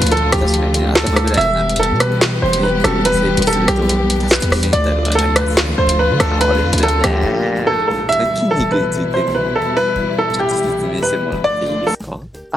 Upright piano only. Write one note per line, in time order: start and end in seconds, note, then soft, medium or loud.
0.12 0.31 A4 medium
0.32 0.92 G4 medium
0.95 1.15 A4 medium
1.16 1.36 A4 medium
1.37 1.77 E5 loud
1.79 1.99 A4 medium
2.00 2.40 B4 medium
2.42 2.62 C5 medium
2.63 2.83 B4 medium
2.84 3.04 A4 medium
3.05 3.45 B4 loud
3.47 3.67 A4 medium
3.68 4.27 G4 medium
4.31 4.71 B4 medium
4.73 5.12 D5 loud
5.15 5.35 A4 medium
5.36 5.75 B4 medium
5.78 5.98 C5 medium
5.99 6.19 B4 medium
6.20 6.40 A4 medium
6.41 6.80 B4 loud
6.83 7.03 A4 medium
7.04 7.63 G4 medium
7.67 7.86 A4 medium
7.88 8.07 A4 medium
8.09 8.48 E5 loud
8.51 8.70 A4 medium
8.72 9.11 B4 medium
9.14 9.33 C5 medium
9.35 9.54 B4 medium
9.55 9.75 A4 medium
9.77 10.16 B4 loud
10.18 10.38 A4 medium
10.39 10.99 G4 medium
11.03 11.42 B4 medium
11.44 11.84 D5 loud
11.87 11.95 A4 medium